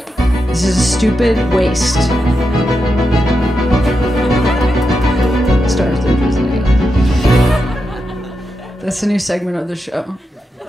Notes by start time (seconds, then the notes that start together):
0.18 B1 B2 F#3 B3 D4 F#4 B4 D5, taiko
0.32 B2 B3 D4 F#4 B4
0.48 B1 B2 B3 F#4
0.62 B2 B3 D4 F#4 B4
0.77 B1 B2 B3 F#4 D5
0.92 B2 B3 D4 F#4 B4
1.06 B1 B2 B3 F#4 B4
1.21 B2 B3 D4 F#4 B4
1.36 B1 B2 B3 F#4 D5
1.51 B2 B3 D4 B4, taiko
1.65 B1 B2 B3 F#4
1.80 B2 B3 D4 F#4 B4
1.95 B1 B2 E3 G#3 B3 E4 G#4 E5
2.10 B2 B3 E4 B4
2.24 B1 B2 B3 G#4
2.38 B2 B3 E4 B4
2.53 B1 B2 E3 B3 G#4 E5
2.67 B2 B3 E4 B4
2.82 B1 B2 B3 E4 G#4
2.97 B2 B3 E4 B4
3.12 B1 B2 E3 B3 G#4 E5
3.27 B2 B3 E4 B4
3.42 B1 B2 B3 G#4
3.56 B2 B3 E4 B4
3.71 B1 B2 F#3 B3 D4 F#4 D5, taiko
3.85 B2 B3 D4 F#4 B4
4.00 B1 B2 B3 F#4
4.15 B2 B3 D4 F#4 B4
4.30 B1 B2 B3 F#4 D5, taiko
4.45 B2 B3 D4 F#4 B4
4.60 B1 B2 B3 F#4 B4
4.74 B2 B3 D4 F#4 B4
4.89 B1 B2 B3 F#4 D5, taiko
5.03 B2 B3 D4 B4
5.18 B1 B2 B3 F#4
5.33 B2 B3 D4 F#4 B4
5.48 B1 B2 F#3 A3 C#4 F#4 A4 C#5, taiko, reverse cymbal
5.62 B2 A3 C#4 A4
5.77 B1 B2 A3 C#4 F#4
5.91 B2 A3 C#4 A4
6.06 B1 B2 F#3 A3 F#4 C#5, taiko
6.21 B2 A3 C#4 A4
6.36 B1 B2 A3 F#4
6.50 B2 A3 C#4 A4
6.65 B1 B2 F#3 A3 F#4 C#5, taiko
6.79 B2 A3 C#4 F#4 A4, taiko high
6.95 B1 B2 A3 C#4 F#4, taiko low-mid
7.09 B2 A3 C#4 A4, taiko low
7.24 B1 B2 F#3 B3 D4 F#4 D5, taiko, impact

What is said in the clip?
This is a stupid waste. Stars, they're just like us. That's the new segment of the show,